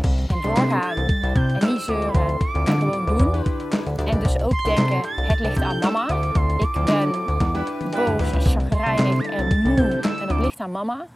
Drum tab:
CC |x---------------|----------------|----------------|----------------|
HH |xxxxxxxxxxxxxxxx|xxxxxxxxxxxxxxxx|xxxxxxxxxxxxxxxx|xxxxxxxxxxxxxxox|
CP |----x-------x---|----x-------x---|----x-------x---|----x-----------|
SD |----o-------o---|----o-------o---|----o-------o---|----o---oo------|
T1 |----------------|----------------|----------------|-----------o----|
T2 |----------------|----------------|----------------|-------------o--|
FT |----------------|----------------|----------------|--------------oo|
BD |o-o-----o-o-----|o-o-----o-o----o|o-o-----o-o-----|o-o-----o-------|

CC |----------------|
HH |xxxxxxxxxxxxxxxx|
CP |----x-------x---|
SD |----o-------o---|
T1 |----------------|
T2 |----------------|
FT |----------------|
BD |o-o-----o-o-----|